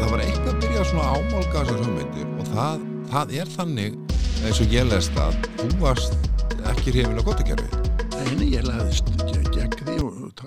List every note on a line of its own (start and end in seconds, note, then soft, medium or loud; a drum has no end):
0.00 1.65 C#2 medium
0.00 1.64 C#3 medium
0.00 1.67 E3 medium
0.00 1.63 G#3 medium
0.00 4.06 B3 medium
0.00 1.64 C#4 medium
0.00 1.65 D#4 medium
0.00 1.65 E4 medium
0.00 1.66 B4 medium
0.00 0.37 C#5 loud
0.00 1.67 D#5 medium
0.07 high conga medium
0.07 shaker medium
0.22 high conga soft
0.22 shaker soft
0.34 0.62 G#4 medium
0.34 low conga medium
0.34 shaker medium
0.49 high conga medium
0.49 shaker medium
0.61 1.11 C#5 loud
0.61 shaker medium
0.76 shaker medium
0.88 shaker medium
1.02 high conga medium
1.02 shaker soft
1.15 1.70 C#5 loud
1.15 cross-stick medium
1.15 shaker medium
1.29 shaker soft
1.42 low conga medium
1.42 shaker medium
1.57 high conga medium
1.57 shaker soft
1.66 4.07 D#3 medium
1.66 3.78 A3 medium
1.66 4.07 A3 medium
1.66 3.78 B3 medium
1.66 3.79 D#4 medium
1.66 4.07 F#4 medium
1.66 3.79 F#4 medium
1.66 1.83 B4 medium
1.66 cross-stick medium
1.66 shaker medium
1.71 3.80 B4 medium
1.83 2.08 B4 medium
1.83 shaker medium
4.09 4.45 C#2 loud
4.09 kick loud
4.09 downlifter medium
4.09 low conga medium
4.09 shaker medium
4.24 shaker medium
4.36 high conga medium
4.36 shaker medium
4.51 4.74 C#2 medium
4.51 4.60 E4 medium
4.51 4.60 B4 medium
4.51 4.60 D#5 medium
4.51 shaker medium
4.63 kick loud
4.63 low conga medium
4.63 shaker medium
4.78 5.06 E2 medium
4.78 high conga medium
4.78 shaker medium
4.90 5.00 E4 medium
4.90 5.01 B4 medium
4.90 5.01 D#5 medium
4.90 shaker medium
5.05 5.38 C#2 medium
5.05 shaker medium
5.16 5.27 E4 loud
5.16 5.27 B4 medium
5.16 5.27 D#5 loud
5.16 kick loud
5.16 shaker medium
5.31 high conga medium
5.31 shaker medium
5.43 cross-stick loud
5.43 shaker medium
5.58 5.67 E4 medium
5.58 5.67 B4 medium
5.58 5.67 D#5 medium
5.58 shaker medium
5.70 5.93 G#1 medium
5.70 kick medium
5.70 low conga medium
5.70 shaker medium
5.85 high conga medium
5.85 shaker medium
5.97 6.10 B1 medium
5.97 6.08 E4 medium
5.97 6.08 B4 medium
5.97 6.08 D#5 medium
5.97 cross-stick medium
5.97 open hi-hat medium
5.97 shaker loud
6.12 6.22 C#2 loud
6.12 shaker medium
6.24 6.60 F#1 loud
6.24 kick loud
6.24 low conga medium
6.24 shaker medium
6.38 shaker medium
6.50 cross-stick medium
6.50 high conga medium
6.50 shaker medium
6.65 6.88 F#1 loud
6.65 6.74 F#4 medium
6.65 6.74 B4 medium
6.65 6.74 E5 medium
6.65 shaker medium
6.77 kick loud
6.77 snare medium
6.77 low conga medium
6.77 shaker medium
6.92 7.15 G#1 medium
6.92 high conga medium
6.92 shaker medium
7.04 7.15 F#4 medium
7.04 7.15 B4 medium
7.04 7.15 E5 medium
7.04 cross-stick loud
7.04 shaker loud
7.19 7.29 F#1 medium
7.19 shaker medium
7.31 7.67 F#1 loud
7.31 7.41 F#4 loud
7.31 7.42 B4 medium
7.31 7.42 E5 loud
7.31 kick loud
7.31 shaker medium
7.45 high conga medium
7.45 shaker soft
7.58 cross-stick loud
7.58 shaker medium
7.72 7.83 G#1 loud
7.72 7.81 F#4 medium
7.72 7.81 B4 medium
7.72 7.81 E5 medium
7.72 shaker soft
7.84 kick loud
7.84 low conga medium
7.84 shaker medium
7.99 cross-stick loud
7.99 high conga medium
7.99 shaker medium
8.11 8.22 F#4 medium
8.11 8.22 B4 medium
8.11 8.22 E5 medium
8.11 open hi-hat medium
8.11 shaker loud
8.26 snare medium
8.26 shaker medium
8.38 8.74 C#2 loud
8.38 kick loud
8.38 low conga medium
8.38 shaker medium
8.53 shaker medium
8.65 high conga medium
8.65 shaker medium
8.79 9.03 C#2 medium
8.79 8.88 E4 medium
8.79 8.88 B4 medium
8.79 8.88 D#5 medium
8.79 shaker medium
8.92 kick loud
8.92 low conga medium
8.92 shaker medium
9.06 9.29 E2 medium
9.06 high conga medium
9.06 shaker medium
9.18 9.29 E4 medium
9.18 9.29 B4 medium
9.18 9.29 D#5 medium
9.18 shaker medium
9.33 9.67 C#2 medium
9.33 shaker medium
9.45 9.56 E4 loud
9.45 9.56 B4 medium
9.45 9.56 D#5 loud
9.45 kick loud
9.45 shaker medium
9.59 high conga medium
9.59 shaker soft
9.72 cross-stick loud
9.72 shaker medium
9.86 9.95 E4 medium
9.86 9.95 B4 medium
9.86 9.96 D#5 medium
9.86 shaker medium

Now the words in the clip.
það var eitthvað að byrja svona að ámálga þessar hugmyndir og það, það er þannig eins og ég lest að þú varst ekki hrifin á kótakerfi Nei, nei, ég laðist ge- gegn því og